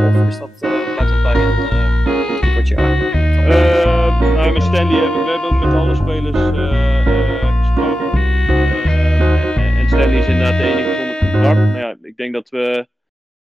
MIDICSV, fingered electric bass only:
0, 0, Header, 1, 2, 480
1, 0, Start_track
1, 0, Key_signature, -5, "minor"
1, 0, Tempo, 713776
1, 670, Time_signature, 4, 2, 24, 8
1, 7953, End_track
2, 0, Start_track
2, 0, Title_t, "Fingered electric bass"
2, 0, Program_c, 0, 33
2, 0, Note_on_c, 0, 44, 84
2, 167, Note_off_c, 0, 44, 0
2, 673, Note_on_c, 0, 34, 105
2, 886, Note_off_c, 0, 34, 0
2, 915, Note_on_c, 0, 32, 92
2, 1050, Note_off_c, 0, 32, 0
2, 1154, Note_on_c, 0, 34, 107
2, 1367, Note_off_c, 0, 34, 0
2, 1631, Note_on_c, 0, 36, 110
2, 1845, Note_off_c, 0, 36, 0
2, 1873, Note_on_c, 0, 37, 87
2, 2009, Note_off_c, 0, 37, 0
2, 2113, Note_on_c, 0, 39, 102
2, 2464, Note_off_c, 0, 39, 0
2, 2591, Note_on_c, 0, 34, 115
2, 3020, Note_off_c, 0, 34, 0
2, 3073, Note_on_c, 0, 41, 106
2, 3286, Note_off_c, 0, 41, 0
2, 3706, Note_on_c, 0, 36, 87
2, 3782, Note_off_c, 0, 36, 0
2, 3794, Note_on_c, 0, 37, 92
2, 4007, Note_off_c, 0, 37, 0
2, 4033, Note_on_c, 0, 30, 107
2, 4246, Note_off_c, 0, 30, 0
2, 4274, Note_on_c, 0, 29, 96
2, 4486, Note_off_c, 0, 29, 0
2, 4512, Note_on_c, 0, 34, 114
2, 4726, Note_off_c, 0, 34, 0
2, 4752, Note_on_c, 0, 32, 105
2, 4888, Note_off_c, 0, 32, 0
2, 4990, Note_on_c, 0, 34, 103
2, 5204, Note_off_c, 0, 34, 0
2, 5469, Note_on_c, 0, 36, 124
2, 5684, Note_off_c, 0, 36, 0
2, 5709, Note_on_c, 0, 37, 95
2, 5846, Note_off_c, 0, 37, 0
2, 5950, Note_on_c, 0, 39, 99
2, 6302, Note_off_c, 0, 39, 0
2, 6432, Note_on_c, 0, 34, 114
2, 6860, Note_off_c, 0, 34, 0
2, 6911, Note_on_c, 0, 41, 96
2, 7125, Note_off_c, 0, 41, 0
2, 7544, Note_on_c, 0, 42, 107
2, 7620, Note_off_c, 0, 42, 0
2, 7630, Note_on_c, 0, 44, 91
2, 7844, Note_off_c, 0, 44, 0
2, 7953, End_track
0, 0, End_of_file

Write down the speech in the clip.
Of is dat, eh, blijft dat bij een, eh een drie kwart jaar? Is dat bij- Eh, nou ja, met Stanley hebben we hebben ook met alle spelers eh, eh, gesproken. Ehm, en, Stanley is inderdaad de enige zonder contract. Nou ja, ik denk dat we